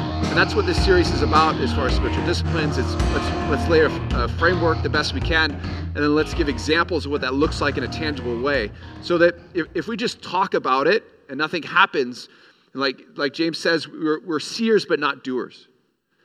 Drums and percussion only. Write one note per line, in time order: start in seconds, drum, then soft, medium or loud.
0.23 snare medium
0.35 floor tom medium
0.35 mid tom medium
0.77 kick loud
0.77 floor tom medium
1.05 floor tom medium
1.34 snare medium
1.47 floor tom medium
1.89 kick loud
1.89 floor tom medium
2.17 floor tom medium
2.58 floor tom medium
3.00 kick loud
3.00 floor tom medium
3.00 crash loud
3.27 floor tom medium
3.41 floor tom medium
4.11 kick loud
4.11 floor tom loud
4.53 floor tom medium
4.94 floor tom medium
5.21 kick loud
5.21 floor tom medium
5.49 floor tom medium
5.63 floor tom medium
6.33 kick loud
6.33 floor tom medium
6.75 floor tom medium
7.17 floor tom medium
7.43 kick loud
7.43 floor tom medium
7.72 floor tom medium
7.85 floor tom medium
8.54 kick loud
8.54 floor tom loud
8.96 floor tom medium
9.38 floor tom medium
9.66 kick loud
9.66 floor tom medium
9.93 floor tom medium
10.07 floor tom medium
10.22 snare medium
10.35 floor tom medium
10.76 kick loud
10.76 floor tom medium
11.18 floor tom medium
11.33 snare medium
11.60 mid tom medium
11.74 floor tom medium